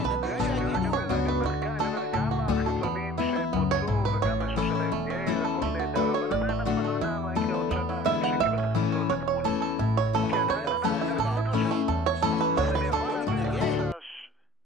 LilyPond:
<<
  \new Staff \with { instrumentName = "Five-string banjo" } { \time 4/4 \key a \major \tempo 4 = 172 << { b'4. r4 cis''4 b'8 | fis'4 a'4. r4. | r2 r8 cis''4 b'8 | cis''4 a'4. r4. |
r4 b'8 cis''8 d''4. r8 | r2. e''8 fis''8 | e''4. r8 cis''8 cis''8 a'4 | r8 cis''8 a'8 b'8 cis''8 b'8 a'4 |
a'4 r4. cis''8 a'8 b'8 | cis''8 b'8 a'4 fis'4 r4 | } \\ { r8 fis'8 a'8 fis'8 a'4 fis'4 | r8 fis'4 fis'8 a'8 fis'8 d'8 a'8 | b4 e'8 e'8 b4 e'4 | r8 cis'4 cis'8 a8 cis'8 e'8 a'8 |
a8 fis'4. r8 a8 fis'8 a8 | e'4 a'8 d'8 b8 e'4. | r8 cis'8 e'8 cis'4. r8 a'8 | e'4. r2 e'8~ |
e'8 e'8 cis'8 a8 a'4. r8 | r4. a'4 d'8 a'8 d'8 | } >> }
  \new Staff \with { instrumentName = "Steel-string acoustic guitar" } { \time 4/4 \key a \major << { r4 <d b d' fis'>4 r4 <b d' fis'>4 | r4 <d a d' fis'>4 r4 <d a d' fis'>8 <d' fis'>8 | r4 <e gis b e'>8 <b e'>8 r2 | r4 <e a cis' e'>4 r4 <e a cis' e'>4 |
r4 <d a d' fis'>4 r4 <d a d' fis'>4 | r4 <d a b e'>4 r4 <d gis b e'>4 | r4 <e a cis' e'>4 r4 <e a cis' e'>4 | r4 <e a cis' e'>4 r4 <e a cis' e'>4 |
r4 <e a cis' e'>8 <cis' e'>8 r4 <e a cis' e'>4 | r4 <d a d' fis'>4 r4 <d a d' fis'>8 fis'8 | } \\ { b,2 fis,2 | d2 a,2 | e,2 fis,4 gis,4 | a,2 e,2 |
d2 a,2 | e,2 e,2 | a,2 e,2 | a,2 e,2 |
a,2 e,2 | d2 a,2 | } >> }
  \new Staff \with { instrumentName = "Upright bass" } { \clef bass \time 4/4 \key a \major b,,4 a,,4 b,,4 cis,4 | d,2 cis,4 d,4 | e,2 cis,4 b,,4 | a,,2 e,,2 |
d,2 a,,2 | e,2 e,2 | a,,2 e,,2 | a,,2 e,2 |
a,,2 e,2 | d,2 cis,4 d,4 | }
>>